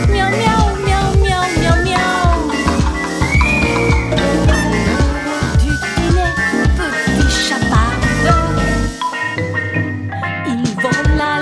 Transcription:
Already playing: slap bass A#2, analog polysynth G#3 B3 D4 F4
0.04 kick
0.31 clean electric guitar B3 D4 G#4, open hi-hat
0.46 slap bass A#1, analog polysynth G#3 B3 D4 F4 A#4, high conga
0.58 slap bass A#1, kick, snare
0.74 clean electric guitar B3 D4 G#4
0.86 kick, open hi-hat
1.01 slap bass A#1, low conga
1.14 kick
1.28 open hi-hat, high conga, low conga
1.41 clean electric guitar B3 D4 G#4 G#5, open hi-hat
1.56 slap bass F1, analog polysynth G#3 B3 D4 F4 A#4
1.69 clean electric guitar F5, kick, snare
1.83 analog polysynth F3 A#3 C#4 D#4 C6, snare, low conga
1.96 clean electric guitar C#4 F4 G4 C#5, open hi-hat, high conga
2.24 slap bass D#2, kick
2.51 clean electric guitar C#4 F4 G4, open hi-hat
2.65 slap bass D#2, analog polysynth F3 A#3 C#4 D#4 G4, high conga
2.79 slap bass D#2, kick, snare
2.93 clean electric guitar C#4 F4 G4, open hi-hat
3.07 open hi-hat
3.21 slap bass D#2, low conga
3.34 slap bass C#2, kick
3.48 high conga
3.61 slap bass A#1, analog polysynth F3 A#3 C#4 D#4 A#4, clean electric guitar C#4 F4 A#4, open hi-hat, low conga
3.89 kick, snare
4.16 slap bass A#1, clean electric guitar C#4 F4 G4, open hi-hat, high conga
4.44 kick
4.72 clean electric guitar C#4 F4 G4, open hi-hat
4.86 slap bass D#2, analog polysynth F3 A#3 C#4 D#4 G4, high conga
5.00 slap bass D#2, kick, snare
5.14 clean electric guitar C#4 F4 G4
5.27 open hi-hat
5.41 slap bass D#2, low conga
5.55 kick
5.69 open hi-hat, high conga, low conga
5.81 clean electric guitar C#4 F4 G4 F5, open hi-hat
5.97 slap bass A#1
6.09 clean electric guitar C#5, kick, snare
6.24 snare, low conga
6.36 clean electric guitar C#4 F4 G4, open hi-hat, high conga
6.51 analog polysynth F3 A#3 C#4 D#4 G4
6.65 slap bass C2, kick
6.92 clean electric guitar C4 D#4 A#4, open hi-hat
7.06 slap bass C2, analog polysynth G3 A#3 C4 D#4 G4, high conga
7.20 slap bass C2, kick, snare
7.34 clean electric guitar C4 D#4 A#4, open hi-hat
7.47 open hi-hat
7.61 slap bass C2, low conga
7.75 slap bass A#1, kick
7.89 high conga
8.01 slap bass G1, analog polysynth G3 A#3 C4 D#4 A#4, clean electric guitar C4 D#4 A#4, open hi-hat, low conga
8.30 kick, snare
8.57 slap bass G1, clean electric guitar C4 D#4 A#4, open hi-hat, high conga
9.12 clean electric guitar C4 D#4 A#4
9.54 clean electric guitar C4 D#4 A#4
10.22 clean electric guitar C4 D#4 F4
10.64 snare
10.77 clean electric guitar C4 D#4 A#4
10.91 snare
11.05 slap bass F1, kick

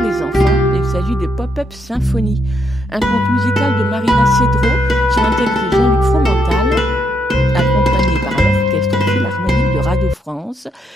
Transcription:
Already playing: clarinet F4, qanun F4 G4
0.33 upright bass C2, clarinet G4, qanun G4
0.40 qanun F4
0.47 qanun G4, clarinet G4
1.95 upright bass C2
3.02 upright bass G2, qanun B4, clarinet B4
3.56 qanun A4
4.08 upright bass C2, qanun B4, clarinet B4
4.63 qanun C5
4.90 qanun B4, clarinet B4
5.17 qanun A4
5.24 qanun A4
5.32 qanun A4
5.38 qanun A4
5.46 qanun A4
5.56 qanun A4
5.72 upright bass C2, qanun G4, clarinet G4
6.16 clarinet A4
6.23 clarinet G4, qanun A4
6.35 clarinet F4
6.43 clarinet G4
6.50 clarinet A4, qanun A4
6.72 qanun C5
6.77 qanun B4, clarinet B4
7.30 upright bass C2, qanun C5
7.34 clarinet C5
7.59 qanun B4
7.86 qanun C5
7.93 qanun C5
7.99 qanun C5
8.08 qanun C5
8.15 qanun C5
8.22 qanun C5
8.31 qanun B4
8.38 upright bass G2, qanun C5, clarinet C5
8.93 qanun B4
9.01 qanun C5
9.07 clarinet B4, qanun B4
9.46 upright bass C2, clarinet C5, qanun C5

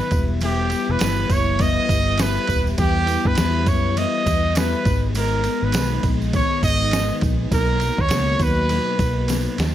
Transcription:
Already playing: clean electric guitar D#3 F#3 B3 D#4, trumpet B4
0.11 fingered electric bass E1, clean electric guitar G3 B3 E4, kick, ride, tambourine
0.41 clean electric guitar E3 G3 B3 E4, string machine E3 E4 G4 B4, trumpet G4, ride, tambourine
0.70 clean electric guitar G3 B3 E4, ride, tambourine
0.89 fingered electric bass E1, trumpet B4
0.99 fingered electric bass G1, clean electric guitar E3 G3 B3, snare, ride, tambourine
1.03 clean electric guitar E4
1.29 fingered electric bass F#1, clean electric guitar G3 B3 E4, trumpet C#5, kick, ride, tambourine
1.59 clean electric guitar E3 G3 B3 E4, trumpet D#5, kick, ride, tambourine
1.89 fingered electric bass G1, clean electric guitar G3 B3 E4, kick, ride, tambourine
2.18 clean electric guitar E3 G3 B3 E4, trumpet B4, snare, ride, tambourine
2.37 tambourine
2.47 fingered electric bass D#1, clean electric guitar G3 B3 E4, kick, ride, tambourine
2.67 tambourine
2.77 fingered electric bass E2, clean electric guitar E3 G3 B3 E4, trumpet G4, kick, ride, tambourine
3.07 clean electric guitar G3 B3 E4, ride, tambourine
3.25 fingered electric bass G2, trumpet B4, kick
3.35 fingered electric bass E2, clean electric guitar E3 G3, snare, ride, tambourine
3.39 clean electric guitar B3 E4
3.66 fingered electric bass F#2, clean electric guitar G3 B3, trumpet C#5, kick, ride, tambourine
3.96 clean electric guitar E3 G3 B3 E4, trumpet D#5, ride, tambourine
4.26 fingered electric bass E2, clean electric guitar G3 B3 E4, kick, ride, tambourine
4.55 clean electric guitar E3 G3 B3 E4, trumpet B4, snare, ride, tambourine
4.85 fingered electric bass G#1, string machine G#3 B3 D#4, clean electric guitar G#3 B3 D#4, kick, ride, tambourine
5.15 clean electric guitar G#2 D#3 G#3 B3 D#4, trumpet A#4, ride, tambourine
5.44 clean electric guitar G#3 B3 D#4, ride, tambourine
5.62 fingered electric bass G#1, trumpet B4
5.72 fingered electric bass B1, clean electric guitar D#3 G#3, snare, ride, tambourine
5.76 clean electric guitar B3 D#4
6.03 fingered electric bass A#1, clean electric guitar G#3 B3 D#4, kick, ride, tambourine
6.22 tambourine
6.33 clean electric guitar G#2 D#3 G#3 B3 D#4, trumpet C#5, kick, ride, tambourine
6.63 fingered electric bass G#1, clean electric guitar G#3 B3 D#4, trumpet D#5, kick, ride, tambourine
6.82 tambourine
6.91 clean electric guitar D#3 G#3 B3, snare, ride, tambourine
6.96 clean electric guitar D#4
7.21 fingered electric bass A#1, clean electric guitar G#3 B3 D#4, kick, ride, tambourine
7.51 fingered electric bass B1, clean electric guitar B2 F#3 A#3 D#4, string machine F#3, trumpet A#4, kick, ride, tambourine
7.80 clean electric guitar A#3 D#4, ride, tambourine
7.84 clean electric guitar F#3
7.98 fingered electric bass D#2, trumpet C#5, kick
8.09 fingered electric bass C#2, clean electric guitar B2 F#3 A#3, snare, ride, tambourine
8.13 clean electric guitar D#4
8.39 fingered electric bass D#2, clean electric guitar F#3 A#3 D#4, trumpet B4, kick, ride, tambourine
8.69 clean electric guitar B2 F#3 A#3 D#4, ride, tambourine
8.99 fingered electric bass B1, clean electric guitar F#3 A#3 D#4, kick, ride, tambourine
9.28 clean electric guitar B2 F#3 A#3, snare, ride, tambourine
9.32 clean electric guitar D#4
9.58 fingered electric bass D#2, clean electric guitar F#3 A#3 D#4, snare, ride, tambourine

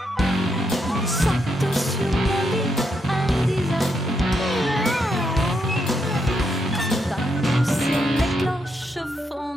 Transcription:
0.19 distorted electric guitar F#2 C#3 F#3, kick, open hi-hat
0.46 distorted electric guitar F#2 C#3
0.58 distorted electric guitar F#2 C#3
0.70 muted distorted electric guitar stroke, snare, open hi-hat, tambourine
0.84 muted distorted electric guitar stroke
0.95 distorted electric guitar F#2 C#3
1.20 distorted electric guitar E2 B2, kick, open hi-hat
1.33 muted distorted electric guitar stroke
1.47 distorted electric guitar F#2 C#3
1.61 distorted electric guitar F#2 C#3
1.72 snare, open hi-hat, tambourine
1.87 distorted electric guitar F#2 C#3
2.00 distorted electric guitar F#2 C#3
2.13 distorted electric guitar B2 F#3, kick
2.25 distorted electric guitar F#2 C#3 F#3, kick, open hi-hat
2.52 distorted electric guitar F#2 C#3
2.64 distorted electric guitar F#2 C#3
2.77 muted distorted electric guitar stroke, snare, open hi-hat, tambourine
2.92 muted distorted electric guitar stroke
3.04 distorted electric guitar F#2 C#3
3.29 distorted electric guitar E2 B2, kick, open hi-hat
3.43 muted distorted electric guitar stroke
3.57 distorted electric guitar F#2 C#3
3.70 distorted electric guitar F#2 C#3
3.80 snare, open hi-hat, tambourine
3.95 distorted electric guitar F#2 C#3
4.08 distorted electric guitar F#2 C#3
4.19 distorted electric guitar B2 F#3, kick
4.32 distorted electric guitar F#2 C#3, kick, crash
4.36 distorted electric guitar F#3
4.61 distorted electric guitar F#2 C#3
4.76 distorted electric guitar F#2 C#3
4.85 muted distorted electric guitar stroke, snare, open hi-hat, tambourine
5.01 muted distorted electric guitar stroke
5.12 distorted electric guitar F#2 C#3
5.37 distorted electric guitar E2 B2, kick, open hi-hat
5.52 muted distorted electric guitar stroke
5.64 distorted electric guitar F#2 C#3
5.76 distorted electric guitar F#2 C#3
5.87 snare, open hi-hat, tambourine
6.02 distorted electric guitar F#2 C#3
6.15 distorted electric guitar F#2 C#3
6.27 distorted electric guitar B2 F#3, kick
6.40 distorted electric guitar F#2 C#3 F#3, kick, open hi-hat
6.67 distorted electric guitar F#2 C#3
6.80 distorted electric guitar F#2 C#3
6.90 muted distorted electric guitar stroke, snare, open hi-hat, tambourine
7.05 muted distorted electric guitar stroke
7.18 distorted electric guitar F#2 C#3
7.43 distorted electric guitar E2 B2, snare
7.55 muted distorted electric guitar stroke
7.68 distorted electric guitar F#2 C#3, high tom
7.79 distorted electric guitar C#3 G#3 C#4, high tom
7.92 mid tom, tambourine
8.16 distorted electric guitar F#2 C#3 F#3, kick, crash, tambourine

